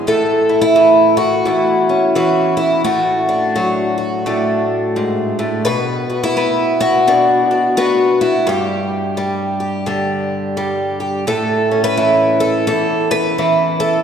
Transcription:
0.00 0.74 E3 medium
0.07 1.46 A2 medium
0.07 0.61 A4 medium
0.49 0.60 E4 soft
0.61 1.17 E4 medium
0.76 2.14 E3 medium
1.17 2.14 F#4 medium
1.45 2.85 E2 medium
1.45 2.56 E4 soft
1.89 2.83 C#4 soft
2.15 2.85 E3 medium
2.15 2.56 F#4 medium
2.57 2.84 E4 medium
2.84 4.25 A2 medium
2.84 3.96 F#4 medium
3.29 4.26 D4 soft
3.56 5.62 F#3 medium
3.98 5.62 F#4 soft
4.26 5.38 A2 medium
4.26 6.09 D4 soft
4.96 5.39 G#2 medium
5.39 5.66 A2 medium
5.65 7.06 B2 medium
5.65 6.22 B4 loud
6.10 6.79 F#4 soft
6.23 7.49 E4 medium
6.37 7.76 B3 medium
6.81 7.76 F#4 medium
7.07 8.44 B2 medium
7.07 7.50 D4 soft
7.51 8.44 D4 soft
7.77 8.44 B3 medium
7.77 8.47 F#4 medium
8.21 8.47 E4 medium
8.47 11.24 G2 medium
8.47 9.59 G4 medium
9.17 10.56 G3 medium
9.60 9.86 G4 soft
9.86 11.24 D3 medium
9.86 10.99 G4 soft
10.57 11.24 G3 medium
11.00 11.24 G4 soft
11.27 12.68 A2 medium
11.27 11.83 A4 medium
11.71 14.04 C#4 soft
11.84 12.40 B4 loud
11.97 13.37 E3 medium
12.40 12.66 A4 medium
12.67 14.04 E2 medium
12.67 13.10 A4 medium
13.11 13.80 B4 loud
13.38 14.04 E3 medium
13.80 14.04 A4 medium

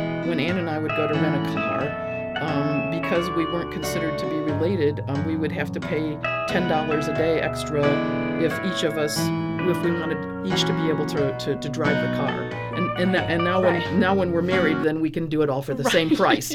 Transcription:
0.00 0.42 B2 medium
0.00 0.45 B2 medium
0.00 0.21 E3 medium
0.00 0.21 G#3 medium
0.00 0.22 B3 medium
0.00 0.21 E4 loud
0.23 0.47 B3 medium
0.23 0.46 E4 medium
0.47 1.12 A2 medium
0.47 1.77 A2 loud
0.89 1.13 G#4 medium
0.89 1.12 E5 loud
1.13 1.79 G#2 loud
1.13 1.54 E3 medium
1.13 1.55 C#4 medium
1.13 1.55 E4 medium
1.13 1.54 A4 medium
1.13 1.54 F#5 medium
1.56 1.81 C#4 soft
1.56 1.80 E4 medium
1.56 1.80 G#4 medium
1.56 1.80 E5 loud
1.81 2.46 F#2 medium
1.81 2.45 B2 medium
1.81 2.32 A4 medium
1.81 2.37 E5 medium
2.36 2.47 A4 medium
2.36 2.48 F#5 medium
2.48 3.13 E2 medium
2.48 3.12 C#3 medium
2.48 2.99 A4 medium
2.48 3.03 E5 medium
3.03 3.14 E4 medium
3.03 3.15 C#5 medium
3.14 3.79 D2 medium
3.14 4.44 D3 medium
3.14 3.78 F#4 medium
3.14 3.82 D5 medium
3.81 4.21 C#2 loud
3.81 4.23 A3 medium
3.81 4.23 D4 loud
3.81 4.22 F#4 loud
4.24 4.49 D4 soft
4.24 4.47 F#4 medium
4.48 5.13 B1 medium
4.48 5.13 G#2 medium
5.15 5.80 A1 medium
5.15 5.80 F#2 medium
5.81 6.47 B1 medium
5.81 7.11 E2 loud
6.24 6.48 G#4 medium
6.24 6.50 E5 loud
6.48 7.14 C#2 medium
6.48 6.90 G#3 loud
6.48 6.90 B3 medium
6.48 6.90 E4 medium
6.48 6.89 B4 medium
6.48 6.89 F#5 medium
6.91 7.16 B3 soft
6.91 7.15 E4 medium
6.91 7.79 G#4 medium
6.91 7.86 E5 loud
7.15 7.81 D2 medium
7.15 8.45 B2 medium
7.82 8.48 E2 medium
7.82 8.47 D3 medium
7.82 8.48 G#3 loud
7.82 8.48 B3 medium
7.82 8.48 E4 medium
7.82 8.46 G#4 medium
7.82 8.50 D5 loud
8.49 9.15 A2 medium
8.49 9.79 A2 medium
8.49 9.13 E4 medium
8.49 9.13 C#5 medium
9.16 9.81 G#2 medium
9.16 9.81 E3 medium
9.16 9.82 E4 loud
9.59 9.82 D4 medium
9.59 9.82 B4 loud
9.83 10.48 F#2 medium
9.83 11.12 F#2 medium
9.83 10.47 C#4 medium
9.83 10.47 A#4 loud
10.50 11.15 A#2 medium
10.50 11.15 E3 medium
10.50 11.15 A#3 medium
10.50 11.15 C#4 medium
10.50 11.16 F#4 loud
11.17 11.71 B1 loud
11.17 12.46 B2 loud
11.84 12.41 B1 medium
11.84 12.25 F#3 medium
11.84 12.25 B3 loud
11.84 12.25 D#4 loud
11.84 12.25 F#4 loud
12.27 12.51 D#4 soft
12.27 12.50 F#4 medium
12.27 12.50 A4 medium
12.51 13.08 A#1 medium
12.51 13.16 A#2 medium
12.51 12.73 B4 medium
12.73 12.95 D5 medium
12.96 13.39 F#5 medium
13.17 13.74 G#1 medium
13.17 13.82 G#2 medium
13.39 13.61 D5 loud
13.63 14.84 A#4 medium
13.84 14.84 F#1 loud
13.84 14.84 F#2 medium
14.51 14.84 F#3 medium
14.51 14.84 A#3 medium
14.51 14.84 C#4 loud
14.51 14.84 F#4 loud

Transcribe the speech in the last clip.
when Anne and I would go to rent a car, um, because we weren't considered to be related, um, we would have to pay $10 a day extra if each of us, if we wanted each to be able to, to, to drive the car. And, and, Right, and now, right. when, now when we're married, then we can do it all for the same price,